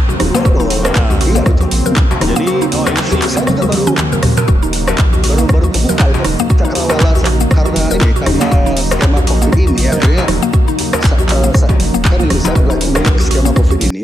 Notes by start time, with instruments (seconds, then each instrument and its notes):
Already playing: analog synth pad C#3 F#3 A#3 C4
0.09 synth arpeggio sound F#4, djembe tone, high conga, low conga, cabasa
0.19 sub bass D#1, synth arpeggio sound D#4, cross-stick, open hi-hat, muted conga, high conga, djembe bass
0.34 synth arpeggio sound A#3, djembe slap, high conga, cabasa
0.45 sub bass D#1, synth arpeggio sound F#4, kick, djembe tone, cabasa
0.60 synth arpeggio sound D#4, muted conga, cabasa
0.70 open hi-hat
0.85 synth arpeggio sound A#4, cross-stick, djembe slap, muted conga, cabasa
0.95 sub bass A#1, kick, clap, djembe tone, high conga, cabasa
1.10 synth arpeggio sound F#4, muted conga, djembe bass, cabasa
1.21 synth arpeggio sound F#4, open hi-hat
1.35 synth arpeggio sound A#3, muted conga, djembe tone, cabasa
1.46 sub bass D#2, kick, cross-stick, high conga, cabasa
1.61 synth arpeggio sound F#4, cabasa
1.71 sub bass A#1, open hi-hat, muted conga
1.86 synth arpeggio sound A#4, djembe tone, high conga, cabasa
1.96 kick, clap, muted conga, cabasa
2.11 synth arpeggio sound F#4, djembe slap, low conga, cabasa
2.21 sub bass D#1, synth arpeggio sound D#4, cross-stick, open hi-hat, muted conga, high conga, djembe tone
2.36 synth arpeggio sound A#3, cabasa
2.47 synth arpeggio sound F#4, cabasa
2.61 synth arpeggio sound D#4, muted conga, cabasa
2.72 open hi-hat, djembe tone
2.86 synth arpeggio sound A#4, cross-stick, muted conga, djembe slap, cabasa
2.97 clap, high conga, cabasa
3.12 synth arpeggio sound F#4, muted conga, djembe tone, djembe bass, cabasa
3.22 synth arpeggio sound F#4, clap, open hi-hat
3.37 synth arpeggio sound A#3, muted conga, cabasa
3.47 cross-stick, high tom, high conga, low conga, cabasa
3.62 synth arpeggio sound F#4, high tom, djembe tone, cabasa
3.72 open hi-hat, high tom, muted conga, high conga
3.87 synth arpeggio sound C#4, mid tom, cabasa
3.98 clap, mid tom, muted conga, djembe tone, cabasa
4.12 synth arpeggio sound A#4, high conga, low conga, cabasa
4.23 cross-stick, mid tom, open hi-hat, muted conga, high conga, djembe bass
4.36 synth arpeggio sound A#4, mid tom, djembe slap, high conga, cabasa
4.48 sub bass D#1, analog synth pad D#4, synth arpeggio sound F#4, kick, cabasa
4.62 synth arpeggio sound D#4, muted conga, djembe tone, cabasa
4.73 open hi-hat
4.88 synth arpeggio sound A#4, cross-stick, djembe slap, muted conga, cabasa
4.98 sub bass A#1, kick, clap, djembe tone, high conga, cabasa
5.13 synth arpeggio sound F#4, muted conga, djembe bass, cabasa
5.24 synth arpeggio sound F#4, open hi-hat
5.38 synth arpeggio sound A#3, muted conga, cabasa
5.48 sub bass D#2, kick, cross-stick, djembe tone, high conga, cabasa
5.64 synth arpeggio sound F#4, cabasa
5.73 sub bass A#1, open hi-hat, muted conga
5.89 synth arpeggio sound A#4, high conga, djembe tone, cabasa
5.99 kick, clap, muted conga, cabasa
6.14 synth arpeggio sound F#4, djembe slap, low conga, cabasa
6.24 sub bass D#1, synth arpeggio sound D#4, cross-stick, open hi-hat, muted conga, high conga
6.39 synth arpeggio sound A#3, djembe tone, cabasa
6.50 synth arpeggio sound F#4, kick, cabasa
6.64 synth arpeggio sound D#4, muted conga, cabasa
6.75 open hi-hat, djembe tone
6.90 synth arpeggio sound A#4, cross-stick, djembe slap, muted conga, cabasa
7.00 sub bass A#1, kick, clap, high conga, cabasa
7.15 synth arpeggio sound F#4, muted conga, djembe bass, cabasa
7.26 synth arpeggio sound F#4, clap, open hi-hat, djembe tone
7.40 synth arpeggio sound A#3, muted conga, cabasa
7.51 kick, cross-stick, high conga, low conga, cabasa
7.65 synth arpeggio sound F#4, djembe tone, cabasa
7.76 sub bass F#1, open hi-hat, muted conga, high conga
7.91 sub bass D#1, synth arpeggio sound A#4, cabasa
8.01 kick, clap, cabasa
8.16 synth arpeggio sound F#4, djembe tone, high conga, low conga, cabasa
8.26 sub bass D#1, synth arpeggio sound D#4, cross-stick, open hi-hat, muted conga, high conga, djembe bass
8.41 synth arpeggio sound A#3, djembe slap, high conga, cabasa
8.52 sub bass D#1, synth arpeggio sound F#4, kick, djembe tone, cabasa
8.66 synth arpeggio sound D#4, muted conga, cabasa
8.77 open hi-hat
8.91 synth arpeggio sound A#4, cross-stick, djembe slap, muted conga, cabasa
9.02 sub bass A#1, kick, clap, high conga, djembe tone, cabasa
9.16 synth arpeggio sound F#4, muted conga, djembe bass, cabasa
9.27 synth arpeggio sound F#4, open hi-hat
9.42 synth arpeggio sound A#3, muted conga, djembe tone, cabasa
9.52 sub bass D#2, kick, cross-stick, high conga, cabasa
9.67 synth arpeggio sound F#4, cabasa
9.77 sub bass A#1, open hi-hat, muted conga
9.92 synth arpeggio sound A#4, djembe tone, high conga, cabasa
10.03 kick, clap, muted conga, cabasa
10.17 synth arpeggio sound F#4, djembe slap, low conga, cabasa
10.28 sub bass D#1, synth arpeggio sound D#4, cross-stick, open hi-hat, muted conga, djembe tone, high conga
10.43 synth arpeggio sound A#3, cabasa
10.53 synth arpeggio sound F#4, kick, cabasa
10.68 synth arpeggio sound D#4, muted conga, cabasa
10.79 open hi-hat, djembe tone
10.93 synth arpeggio sound A#4, cross-stick, djembe slap, muted conga, cabasa
11.04 sub bass A#1, kick, clap, high conga, cabasa
11.18 synth arpeggio sound F#4, muted conga, djembe tone, djembe bass, cabasa
11.29 synth arpeggio sound F#4, clap, open hi-hat
11.43 synth arpeggio sound A#3, muted conga, cabasa
11.54 kick, cross-stick, high conga, low conga, cabasa
11.69 synth arpeggio sound F#4, kick, djembe slap, djembe tone, cabasa
11.80 sub bass F#1, open hi-hat, muted conga, high conga
11.94 sub bass D#1, synth arpeggio sound A#3, cabasa
12.05 kick, clap, muted conga, djembe tone, cabasa
12.19 sub bass D#2, synth arpeggio sound A#3, high conga, low conga, cabasa
12.30 sub bass D#1, cross-stick, open hi-hat, muted conga, high conga, djembe bass
12.45 sub bass D#1, synth arpeggio sound D#4, djembe slap, high conga, cabasa
12.55 sub bass D#1, analog synth pad C#4, synth arpeggio sound F#4, kick, cabasa
12.70 synth arpeggio sound D#4, muted conga, djembe tone, cabasa
12.81 open hi-hat
12.95 synth arpeggio sound A#4, cross-stick, muted conga, djembe slap, cabasa
13.06 sub bass A#1, kick, clap, high conga, djembe tone, cabasa
13.20 synth arpeggio sound F#4, muted conga, djembe bass, cabasa
13.31 synth arpeggio sound F#4, open hi-hat
13.45 synth arpeggio sound A#3, muted conga, cabasa
13.56 sub bass D#2, kick, cross-stick, high conga, djembe tone, cabasa
13.70 synth arpeggio sound F#4, cabasa
13.81 sub bass A#1, open hi-hat, muted conga